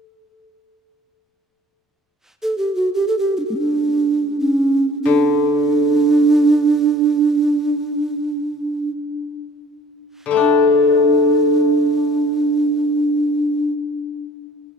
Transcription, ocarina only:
0, 0, Header, 1, 2, 480
1, 0, Start_track
1, 0, Tempo, 500000
1, 14190, End_track
2, 0, Start_track
2, 0, Title_t, "Ocarina"
2, 0, Program_c, 0, 79
2, 2329, Note_on_c, 0, 69, 80
2, 2468, Note_off_c, 0, 69, 0
2, 2474, Note_on_c, 0, 67, 82
2, 2635, Note_off_c, 0, 67, 0
2, 2641, Note_on_c, 0, 66, 77
2, 2778, Note_off_c, 0, 66, 0
2, 2825, Note_on_c, 0, 67, 80
2, 2934, Note_off_c, 0, 67, 0
2, 2954, Note_on_c, 0, 69, 80
2, 3053, Note_off_c, 0, 69, 0
2, 3059, Note_on_c, 0, 67, 79
2, 3212, Note_off_c, 0, 67, 0
2, 3231, Note_on_c, 0, 66, 77
2, 3251, Note_off_c, 0, 66, 0
2, 3254, Note_on_c, 0, 62, 35
2, 3310, Note_off_c, 0, 62, 0
2, 3315, Note_on_c, 0, 66, 41
2, 3334, Note_off_c, 0, 66, 0
2, 3336, Note_on_c, 0, 67, 47
2, 3362, Note_off_c, 0, 67, 0
2, 3368, Note_on_c, 0, 57, 48
2, 3410, Note_off_c, 0, 57, 0
2, 3416, Note_on_c, 0, 61, 54
2, 3438, Note_off_c, 0, 61, 0
2, 3444, Note_on_c, 0, 62, 79
2, 4198, Note_off_c, 0, 62, 0
2, 4222, Note_on_c, 0, 61, 80
2, 4787, Note_off_c, 0, 61, 0
2, 4827, Note_on_c, 0, 62, 85
2, 8545, Note_off_c, 0, 62, 0
2, 9987, Note_on_c, 0, 62, 72
2, 13158, Note_off_c, 0, 62, 0
2, 14190, End_track
0, 0, End_of_file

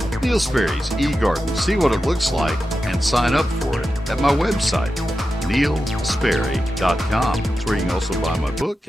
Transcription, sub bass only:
0, 0, Header, 1, 2, 480
1, 0, Start_track
1, 0, Tempo, 451128
1, 1203, Time_signature, 4, 2, 24, 8
1, 9170, End_track
2, 0, Start_track
2, 0, Title_t, "Sub bass"
2, 0, Program_c, 0, 38
2, 3, Note_on_c, 0, 33, 99
2, 122, Note_off_c, 0, 33, 0
2, 129, Note_on_c, 0, 33, 82
2, 241, Note_off_c, 0, 33, 0
2, 370, Note_on_c, 0, 33, 81
2, 477, Note_off_c, 0, 33, 0
2, 483, Note_on_c, 0, 33, 103
2, 603, Note_off_c, 0, 33, 0
2, 609, Note_on_c, 0, 33, 85
2, 721, Note_off_c, 0, 33, 0
2, 849, Note_on_c, 0, 33, 78
2, 957, Note_off_c, 0, 33, 0
2, 964, Note_on_c, 0, 33, 101
2, 1084, Note_off_c, 0, 33, 0
2, 1090, Note_on_c, 0, 33, 83
2, 1202, Note_off_c, 0, 33, 0
2, 1330, Note_on_c, 0, 33, 84
2, 1438, Note_off_c, 0, 33, 0
2, 1444, Note_on_c, 0, 33, 103
2, 1564, Note_off_c, 0, 33, 0
2, 1570, Note_on_c, 0, 33, 80
2, 1682, Note_off_c, 0, 33, 0
2, 1811, Note_on_c, 0, 33, 79
2, 1918, Note_off_c, 0, 33, 0
2, 1924, Note_on_c, 0, 33, 96
2, 2044, Note_off_c, 0, 33, 0
2, 2050, Note_on_c, 0, 33, 84
2, 2162, Note_off_c, 0, 33, 0
2, 2290, Note_on_c, 0, 33, 80
2, 2398, Note_off_c, 0, 33, 0
2, 2404, Note_on_c, 0, 33, 103
2, 2523, Note_off_c, 0, 33, 0
2, 2530, Note_on_c, 0, 33, 86
2, 2641, Note_off_c, 0, 33, 0
2, 2770, Note_on_c, 0, 33, 77
2, 2877, Note_off_c, 0, 33, 0
2, 2884, Note_on_c, 0, 33, 101
2, 3003, Note_off_c, 0, 33, 0
2, 3010, Note_on_c, 0, 33, 84
2, 3121, Note_off_c, 0, 33, 0
2, 3250, Note_on_c, 0, 33, 81
2, 3357, Note_off_c, 0, 33, 0
2, 3363, Note_on_c, 0, 33, 102
2, 3483, Note_off_c, 0, 33, 0
2, 3489, Note_on_c, 0, 33, 83
2, 3601, Note_off_c, 0, 33, 0
2, 3730, Note_on_c, 0, 33, 78
2, 3837, Note_off_c, 0, 33, 0
2, 3843, Note_on_c, 0, 33, 100
2, 3963, Note_off_c, 0, 33, 0
2, 3970, Note_on_c, 0, 33, 83
2, 4081, Note_off_c, 0, 33, 0
2, 4210, Note_on_c, 0, 33, 82
2, 4318, Note_off_c, 0, 33, 0
2, 4324, Note_on_c, 0, 33, 104
2, 4444, Note_off_c, 0, 33, 0
2, 4451, Note_on_c, 0, 33, 87
2, 4562, Note_off_c, 0, 33, 0
2, 4691, Note_on_c, 0, 33, 78
2, 4798, Note_off_c, 0, 33, 0
2, 4804, Note_on_c, 0, 33, 97
2, 4925, Note_off_c, 0, 33, 0
2, 4931, Note_on_c, 0, 33, 84
2, 5042, Note_off_c, 0, 33, 0
2, 5170, Note_on_c, 0, 33, 81
2, 5278, Note_off_c, 0, 33, 0
2, 5284, Note_on_c, 0, 33, 103
2, 5404, Note_off_c, 0, 33, 0
2, 5410, Note_on_c, 0, 33, 81
2, 5522, Note_off_c, 0, 33, 0
2, 5650, Note_on_c, 0, 33, 78
2, 5757, Note_off_c, 0, 33, 0
2, 5764, Note_on_c, 0, 33, 102
2, 5883, Note_off_c, 0, 33, 0
2, 5890, Note_on_c, 0, 33, 84
2, 6001, Note_off_c, 0, 33, 0
2, 6129, Note_on_c, 0, 33, 77
2, 6237, Note_off_c, 0, 33, 0
2, 6243, Note_on_c, 0, 33, 103
2, 6364, Note_off_c, 0, 33, 0
2, 6370, Note_on_c, 0, 33, 86
2, 6481, Note_off_c, 0, 33, 0
2, 6609, Note_on_c, 0, 33, 75
2, 6717, Note_off_c, 0, 33, 0
2, 6723, Note_on_c, 0, 33, 97
2, 6844, Note_off_c, 0, 33, 0
2, 6850, Note_on_c, 0, 33, 85
2, 6962, Note_off_c, 0, 33, 0
2, 7090, Note_on_c, 0, 33, 79
2, 7198, Note_off_c, 0, 33, 0
2, 7204, Note_on_c, 0, 33, 103
2, 7323, Note_off_c, 0, 33, 0
2, 7329, Note_on_c, 0, 33, 82
2, 7441, Note_off_c, 0, 33, 0
2, 7569, Note_on_c, 0, 33, 77
2, 7676, Note_off_c, 0, 33, 0
2, 7683, Note_on_c, 0, 33, 104
2, 7803, Note_off_c, 0, 33, 0
2, 7809, Note_on_c, 0, 33, 83
2, 7921, Note_off_c, 0, 33, 0
2, 8049, Note_on_c, 0, 33, 82
2, 8157, Note_off_c, 0, 33, 0
2, 8163, Note_on_c, 0, 33, 105
2, 8284, Note_off_c, 0, 33, 0
2, 8290, Note_on_c, 0, 33, 84
2, 8402, Note_off_c, 0, 33, 0
2, 8530, Note_on_c, 0, 33, 77
2, 8638, Note_off_c, 0, 33, 0
2, 8644, Note_on_c, 0, 33, 97
2, 8763, Note_off_c, 0, 33, 0
2, 8770, Note_on_c, 0, 33, 83
2, 8881, Note_off_c, 0, 33, 0
2, 9010, Note_on_c, 0, 33, 78
2, 9118, Note_off_c, 0, 33, 0
2, 9124, Note_on_c, 0, 33, 104
2, 9170, Note_off_c, 0, 33, 0
2, 9170, End_track
0, 0, End_of_file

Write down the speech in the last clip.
Neil Sperry's eGardens. See what it looks like and sign up for it at my website, neilsperry.com. It's where you can also buy my book